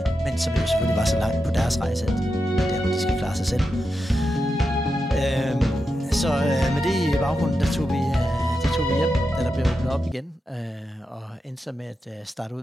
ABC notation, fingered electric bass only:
X:1
M:4/4
L:1/16
Q:1/4=119
K:Gblyd
V:1 name="Fingered electric bass" clef=bass
=E,,,2 =E,,2 E,,,2 E,,2 E,,,2 E,, E,, E,,,2 E,,2 | G,,,2 G,,2 G,,,2 G,,2 G,,,2 G,, G,, G,,,2 G,,2 | D,,2 D,2 D,,2 D,2 D,,2 D, D, D,,2 D,2 | G,,,2 G,,2 G,,,2 G,,2 G,,,2 G,, G,, G,,,2 G,,2 |
=E,,,2 =E,,2 E,,,2 E,,2 E,,,2 E,, E,, E,,,2 E,,2 |]